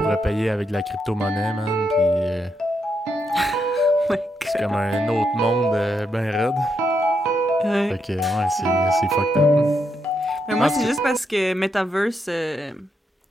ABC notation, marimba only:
X:1
M:4/4
L:1/8
Q:1/4=129
K:Emix
V:1 name="Marimba"
e z2 f a f a z | d z2 e g e g z | d z2 e g e g z | e z2 f g f g z |
e z2 f g f g z | d z2 f a f a z |]